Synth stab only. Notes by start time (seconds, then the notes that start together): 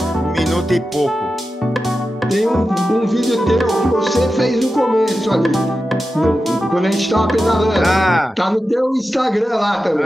0.00 E2 G3 B3 D4 F#4
0.14 E2 G3 B3 D4 F#4
0.37 E2 G3 B3 D4 F#4
0.46 E2 G3 B3 D4 F#4
0.69 B2 A3 D4 F#4
1.61 B2 A3 D4 F#4
1.84 B2 A3 D4 F#4
2.22 B2 A3 D4 F#4
2.54 E2 G3 B3 D4 F#4
3.46 E2 G3 B3 D4 F#4
3.84 E2 G3 B3 D4 F#4
4.15 E2 G3 B3 D4 F#4
4.38 C3 G3 B3 D4 E4
5.31 C3 G3 B3 D4 E4
5.54 C3 G3 B3 D4 E4
5.91 C3 G3 B3 D4 E4
6.23 E2 G3 B3 D4 F#4
7.15 E2 G3 B3 D4 F#4
7.38 E2 G3 B3 D4 F#4
7.53 E2 G3 B3 D4 F#4
7.76 E2 G3 B3 D4 F#4
7.85 E2 G3 B3 D4 F#4
8.08 B2 A3 D4 F#4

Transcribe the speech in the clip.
um minuto e pouco. Tem um, um vídeo teu que você fez no começo ali. No, quando a gente estava pedalando. Ah, tá no teu Instagram lá também.